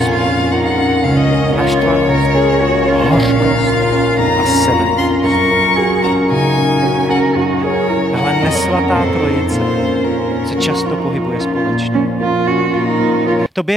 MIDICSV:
0, 0, Header, 1, 4, 480
1, 0, Start_track
1, 0, Key_signature, -5, "minor"
1, 0, Tempo, 526316
1, 950, Time_signature, 4, 2, 24, 8
1, 7195, Tempo, 537634
1, 12169, End_track
2, 0, Start_track
2, 0, Title_t, "Violin"
2, 0, Program_c, 0, 40
2, 0, Note_on_c, 0, 78, 58
2, 115, Note_off_c, 0, 78, 0
2, 119, Note_on_c, 0, 77, 69
2, 470, Note_on_c, 0, 78, 64
2, 483, Note_off_c, 0, 77, 0
2, 584, Note_off_c, 0, 78, 0
2, 589, Note_on_c, 0, 78, 67
2, 947, Note_on_c, 0, 77, 60
2, 960, Note_off_c, 0, 78, 0
2, 1061, Note_on_c, 0, 75, 69
2, 1075, Note_off_c, 0, 77, 0
2, 1416, Note_off_c, 0, 75, 0
2, 1422, Note_on_c, 0, 73, 79
2, 2826, Note_off_c, 0, 73, 0
2, 2854, Note_on_c, 0, 77, 75
2, 3806, Note_off_c, 0, 77, 0
2, 3821, Note_on_c, 0, 82, 79
2, 4528, Note_off_c, 0, 82, 0
2, 4541, Note_on_c, 0, 84, 79
2, 4614, Note_off_c, 0, 84, 0
2, 4784, Note_on_c, 0, 85, 79
2, 5491, Note_off_c, 0, 85, 0
2, 5503, Note_on_c, 0, 82, 69
2, 5576, Note_off_c, 0, 82, 0
2, 5745, Note_on_c, 0, 80, 75
2, 6456, Note_off_c, 0, 80, 0
2, 6476, Note_on_c, 0, 78, 58
2, 6549, Note_off_c, 0, 78, 0
2, 6961, Note_on_c, 0, 73, 61
2, 7404, Note_off_c, 0, 73, 0
2, 7435, Note_on_c, 0, 78, 64
2, 7672, Note_on_c, 0, 75, 66
2, 7686, Note_off_c, 0, 78, 0
2, 7784, Note_on_c, 0, 73, 54
2, 7797, Note_off_c, 0, 75, 0
2, 8139, Note_off_c, 0, 73, 0
2, 8145, Note_on_c, 0, 72, 49
2, 8622, Note_off_c, 0, 72, 0
2, 8630, Note_on_c, 0, 72, 55
2, 9120, Note_on_c, 0, 70, 46
2, 9134, Note_off_c, 0, 72, 0
2, 10093, Note_off_c, 0, 70, 0
2, 11525, Note_on_c, 0, 70, 46
2, 11965, Note_off_c, 0, 70, 0
2, 11994, Note_on_c, 0, 73, 43
2, 12169, Note_off_c, 0, 73, 0
2, 12169, End_track
3, 0, Start_track
3, 0, Title_t, "Cello"
3, 0, Program_c, 1, 42
3, 0, Note_on_c, 1, 65, 56
3, 471, Note_off_c, 1, 65, 0
3, 476, Note_on_c, 1, 63, 52
3, 943, Note_off_c, 1, 63, 0
3, 951, Note_on_c, 1, 61, 55
3, 1428, Note_on_c, 1, 65, 60
3, 1442, Note_off_c, 1, 61, 0
3, 1658, Note_off_c, 1, 65, 0
3, 1664, Note_on_c, 1, 65, 56
3, 1737, Note_off_c, 1, 65, 0
3, 1901, Note_on_c, 1, 70, 57
3, 2144, Note_on_c, 1, 68, 58
3, 2158, Note_off_c, 1, 70, 0
3, 2386, Note_on_c, 1, 66, 54
3, 2399, Note_off_c, 1, 68, 0
3, 2627, Note_on_c, 1, 65, 58
3, 2641, Note_off_c, 1, 66, 0
3, 2852, Note_off_c, 1, 65, 0
3, 2857, Note_on_c, 1, 61, 59
3, 3099, Note_on_c, 1, 63, 59
3, 3113, Note_off_c, 1, 61, 0
3, 3332, Note_off_c, 1, 63, 0
3, 3338, Note_on_c, 1, 65, 60
3, 3817, Note_off_c, 1, 65, 0
3, 3833, Note_on_c, 1, 63, 54
3, 4066, Note_off_c, 1, 63, 0
3, 4071, Note_on_c, 1, 61, 50
3, 4300, Note_off_c, 1, 61, 0
3, 4306, Note_on_c, 1, 66, 55
3, 4379, Note_off_c, 1, 66, 0
3, 4546, Note_on_c, 1, 65, 53
3, 4787, Note_on_c, 1, 70, 67
3, 4800, Note_off_c, 1, 65, 0
3, 5257, Note_on_c, 1, 68, 57
3, 5271, Note_off_c, 1, 70, 0
3, 5493, Note_off_c, 1, 68, 0
3, 5499, Note_on_c, 1, 66, 50
3, 5572, Note_off_c, 1, 66, 0
3, 5741, Note_on_c, 1, 63, 58
3, 6220, Note_on_c, 1, 61, 47
3, 6234, Note_off_c, 1, 63, 0
3, 6465, Note_on_c, 1, 70, 57
3, 6479, Note_off_c, 1, 61, 0
3, 6707, Note_on_c, 1, 66, 50
3, 6721, Note_off_c, 1, 70, 0
3, 6949, Note_on_c, 1, 68, 54
3, 6962, Note_off_c, 1, 66, 0
3, 7187, Note_off_c, 1, 68, 0
3, 7192, Note_on_c, 1, 70, 53
3, 7264, Note_off_c, 1, 70, 0
3, 7428, Note_on_c, 1, 70, 51
3, 8148, Note_on_c, 1, 69, 51
3, 8162, Note_off_c, 1, 70, 0
3, 8623, Note_off_c, 1, 69, 0
3, 8628, Note_on_c, 1, 65, 40
3, 9059, Note_off_c, 1, 65, 0
3, 9113, Note_on_c, 1, 61, 43
3, 9569, Note_off_c, 1, 61, 0
3, 9594, Note_on_c, 1, 66, 53
3, 9844, Note_on_c, 1, 65, 43
3, 9857, Note_off_c, 1, 66, 0
3, 9964, Note_on_c, 1, 63, 44
3, 9977, Note_off_c, 1, 65, 0
3, 10329, Note_on_c, 1, 65, 47
3, 10342, Note_off_c, 1, 63, 0
3, 10453, Note_off_c, 1, 65, 0
3, 10462, Note_on_c, 1, 65, 41
3, 10577, Note_off_c, 1, 65, 0
3, 10815, Note_on_c, 1, 61, 54
3, 10886, Note_off_c, 1, 61, 0
3, 11046, Note_on_c, 1, 65, 59
3, 11285, Note_on_c, 1, 66, 57
3, 11298, Note_off_c, 1, 65, 0
3, 11524, Note_on_c, 1, 65, 52
3, 11538, Note_off_c, 1, 66, 0
3, 11639, Note_off_c, 1, 65, 0
3, 11645, Note_on_c, 1, 63, 52
3, 11992, Note_off_c, 1, 63, 0
3, 12001, Note_on_c, 1, 65, 61
3, 12048, Note_off_c, 1, 65, 0
3, 12118, Note_on_c, 1, 65, 59
3, 12169, Note_off_c, 1, 65, 0
3, 12169, End_track
4, 0, Start_track
4, 0, Title_t, "Grand piano"
4, 0, Program_c, 2, 0
4, 0, Control_c, 2, 64, 127
4, 0, Note_on_c, 2, 34, 43
4, 0, Note_on_c, 2, 41, 40
4, 0, Note_on_c, 2, 61, 38
4, 0, Note_on_c, 2, 65, 35
4, 0, Note_on_c, 2, 70, 45
4, 230, Note_off_c, 2, 61, 0
4, 230, Note_on_c, 2, 61, 38
4, 232, Note_off_c, 2, 70, 0
4, 232, Note_on_c, 2, 70, 42
4, 375, Note_off_c, 2, 41, 0
4, 446, Note_off_c, 2, 61, 0
4, 447, Note_off_c, 2, 70, 0
4, 467, Note_off_c, 2, 65, 0
4, 467, Note_on_c, 2, 65, 37
4, 473, Note_on_c, 2, 70, 43
4, 684, Note_off_c, 2, 65, 0
4, 687, Note_off_c, 2, 70, 0
4, 706, Note_on_c, 2, 61, 38
4, 708, Note_on_c, 2, 70, 45
4, 924, Note_off_c, 2, 61, 0
4, 925, Note_off_c, 2, 70, 0
4, 953, Note_on_c, 2, 37, 49
4, 966, Control_c, 2, 64, 0
4, 968, Note_off_c, 2, 34, 0
4, 1098, Control_c, 2, 64, 127
4, 1189, Note_on_c, 2, 61, 40
4, 1191, Note_on_c, 2, 70, 43
4, 1403, Note_off_c, 2, 61, 0
4, 1404, Note_off_c, 2, 70, 0
4, 1425, Note_on_c, 2, 65, 43
4, 1430, Note_on_c, 2, 70, 44
4, 1639, Note_off_c, 2, 65, 0
4, 1642, Note_off_c, 2, 70, 0
4, 1663, Note_on_c, 2, 61, 40
4, 1667, Note_on_c, 2, 70, 45
4, 1875, Note_off_c, 2, 37, 0
4, 1878, Note_off_c, 2, 61, 0
4, 1880, Note_off_c, 2, 70, 0
4, 1900, Note_on_c, 2, 37, 44
4, 2136, Note_on_c, 2, 61, 40
4, 2140, Note_on_c, 2, 70, 43
4, 2353, Note_off_c, 2, 61, 0
4, 2355, Note_off_c, 2, 70, 0
4, 2375, Note_on_c, 2, 65, 44
4, 2381, Note_on_c, 2, 70, 46
4, 2592, Note_off_c, 2, 65, 0
4, 2595, Note_off_c, 2, 70, 0
4, 2613, Note_on_c, 2, 61, 43
4, 2619, Note_on_c, 2, 70, 46
4, 2828, Note_off_c, 2, 37, 0
4, 2831, Note_off_c, 2, 61, 0
4, 2834, Note_off_c, 2, 70, 0
4, 2853, Note_on_c, 2, 34, 52
4, 2876, Control_c, 2, 64, 0
4, 3038, Control_c, 2, 64, 127
4, 3094, Note_on_c, 2, 61, 39
4, 3097, Note_on_c, 2, 70, 47
4, 3312, Note_off_c, 2, 61, 0
4, 3314, Note_off_c, 2, 70, 0
4, 3336, Note_on_c, 2, 65, 40
4, 3337, Note_on_c, 2, 70, 43
4, 3556, Note_off_c, 2, 65, 0
4, 3557, Note_off_c, 2, 70, 0
4, 3575, Note_on_c, 2, 61, 41
4, 3581, Note_on_c, 2, 70, 48
4, 3796, Note_off_c, 2, 34, 0
4, 3798, Note_off_c, 2, 61, 0
4, 3802, Note_off_c, 2, 70, 0
4, 3819, Note_on_c, 2, 41, 39
4, 4059, Note_on_c, 2, 61, 39
4, 4064, Note_on_c, 2, 70, 43
4, 4207, Note_off_c, 2, 41, 0
4, 4278, Note_off_c, 2, 61, 0
4, 4280, Note_off_c, 2, 70, 0
4, 4297, Note_on_c, 2, 65, 43
4, 4301, Note_on_c, 2, 70, 44
4, 4516, Note_off_c, 2, 65, 0
4, 4519, Note_off_c, 2, 70, 0
4, 4541, Note_on_c, 2, 61, 38
4, 4543, Note_on_c, 2, 70, 44
4, 4758, Note_off_c, 2, 61, 0
4, 4759, Note_off_c, 2, 70, 0
4, 4778, Note_on_c, 2, 42, 48
4, 4803, Control_c, 2, 64, 0
4, 4946, Control_c, 2, 64, 127
4, 5022, Note_on_c, 2, 61, 40
4, 5025, Note_on_c, 2, 70, 47
4, 5239, Note_off_c, 2, 61, 0
4, 5241, Note_off_c, 2, 70, 0
4, 5267, Note_on_c, 2, 66, 38
4, 5267, Note_on_c, 2, 70, 42
4, 5483, Note_off_c, 2, 66, 0
4, 5483, Note_off_c, 2, 70, 0
4, 5507, Note_on_c, 2, 61, 41
4, 5513, Note_on_c, 2, 70, 45
4, 5714, Note_off_c, 2, 42, 0
4, 5724, Note_off_c, 2, 61, 0
4, 5727, Note_off_c, 2, 70, 0
4, 5753, Note_on_c, 2, 49, 41
4, 5989, Note_on_c, 2, 61, 35
4, 5990, Note_on_c, 2, 70, 39
4, 6135, Note_off_c, 2, 49, 0
4, 6205, Note_off_c, 2, 61, 0
4, 6206, Note_off_c, 2, 70, 0
4, 6229, Note_on_c, 2, 66, 38
4, 6234, Note_on_c, 2, 70, 43
4, 6447, Note_off_c, 2, 66, 0
4, 6450, Note_off_c, 2, 70, 0
4, 6473, Note_on_c, 2, 61, 37
4, 6476, Note_on_c, 2, 70, 39
4, 6691, Note_off_c, 2, 61, 0
4, 6693, Note_off_c, 2, 70, 0
4, 6716, Note_on_c, 2, 42, 44
4, 6732, Control_c, 2, 64, 0
4, 6879, Control_c, 2, 64, 127
4, 6964, Note_on_c, 2, 61, 37
4, 6966, Note_on_c, 2, 70, 42
4, 7178, Note_off_c, 2, 61, 0
4, 7179, Note_off_c, 2, 70, 0
4, 7203, Note_on_c, 2, 64, 34
4, 7208, Note_on_c, 2, 70, 37
4, 7414, Note_off_c, 2, 64, 0
4, 7417, Note_off_c, 2, 70, 0
4, 7436, Note_on_c, 2, 61, 35
4, 7441, Note_on_c, 2, 70, 35
4, 7646, Note_off_c, 2, 42, 0
4, 7650, Note_off_c, 2, 61, 0
4, 7653, Note_off_c, 2, 70, 0
4, 7673, Note_on_c, 2, 41, 41
4, 7690, Control_c, 2, 64, 0
4, 7830, Control_c, 2, 64, 127
4, 7915, Note_on_c, 2, 61, 32
4, 7919, Note_on_c, 2, 70, 32
4, 8130, Note_off_c, 2, 61, 0
4, 8132, Note_off_c, 2, 70, 0
4, 8134, Note_off_c, 2, 41, 0
4, 8148, Note_on_c, 2, 41, 44
4, 8170, Control_c, 2, 64, 0
4, 8326, Control_c, 2, 64, 127
4, 8390, Note_on_c, 2, 63, 31
4, 8395, Note_on_c, 2, 69, 34
4, 8610, Note_off_c, 2, 63, 0
4, 8612, Note_off_c, 2, 69, 0
4, 8619, Note_off_c, 2, 41, 0
4, 8636, Note_on_c, 2, 46, 36
4, 8654, Control_c, 2, 64, 0
4, 8779, Control_c, 2, 64, 127
4, 8881, Note_on_c, 2, 61, 28
4, 8884, Note_on_c, 2, 70, 32
4, 9097, Note_off_c, 2, 61, 0
4, 9099, Note_off_c, 2, 70, 0
4, 9116, Note_on_c, 2, 65, 29
4, 9118, Note_on_c, 2, 70, 33
4, 9336, Note_off_c, 2, 65, 0
4, 9337, Note_off_c, 2, 70, 0
4, 9361, Note_on_c, 2, 61, 32
4, 9365, Note_on_c, 2, 70, 34
4, 9578, Note_off_c, 2, 46, 0
4, 9581, Note_off_c, 2, 61, 0
4, 9583, Note_off_c, 2, 70, 0
4, 9599, Note_on_c, 2, 53, 26
4, 9845, Note_on_c, 2, 61, 27
4, 9848, Note_on_c, 2, 70, 29
4, 9992, Note_off_c, 2, 53, 0
4, 10066, Note_off_c, 2, 61, 0
4, 10067, Note_off_c, 2, 70, 0
4, 10087, Note_on_c, 2, 65, 29
4, 10090, Note_on_c, 2, 70, 34
4, 10308, Note_off_c, 2, 65, 0
4, 10310, Note_off_c, 2, 70, 0
4, 10330, Note_on_c, 2, 61, 30
4, 10333, Note_on_c, 2, 70, 32
4, 10549, Note_off_c, 2, 61, 0
4, 10551, Note_off_c, 2, 70, 0
4, 10568, Note_on_c, 2, 46, 39
4, 10592, Control_c, 2, 64, 0
4, 10769, Control_c, 2, 64, 127
4, 10810, Note_on_c, 2, 53, 35
4, 11046, Note_on_c, 2, 65, 34
4, 11050, Note_on_c, 2, 70, 36
4, 11193, Note_off_c, 2, 53, 0
4, 11263, Note_off_c, 2, 65, 0
4, 11265, Note_off_c, 2, 70, 0
4, 11280, Note_on_c, 2, 61, 34
4, 11494, Note_off_c, 2, 46, 0
4, 11516, Note_on_c, 2, 46, 35
4, 11663, Note_off_c, 2, 61, 0
4, 11755, Note_on_c, 2, 53, 31
4, 11996, Note_on_c, 2, 65, 37
4, 12000, Note_on_c, 2, 70, 38
4, 12137, Note_off_c, 2, 53, 0
4, 12169, Note_off_c, 2, 46, 0
4, 12169, Note_off_c, 2, 65, 0
4, 12169, Note_off_c, 2, 70, 0
4, 12169, End_track
0, 0, End_of_file